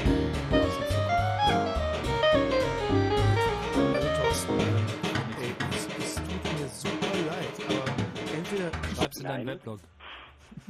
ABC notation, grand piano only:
X:1
M:4/4
L:1/8
Q:"Swing" 1/4=212
K:Ebmix
V:1 name="Grand piano"
[G,DEFB] z2 [G,DEFB] z4 | z2 [A,CE_GB] z4 z | [G,DEFB] z3 [G,DEFG] z3 | z2 [A,CDFB] z4 [A,CE_GB] |
z8 | z8 | z8 | z6 z [A,CEFB] |]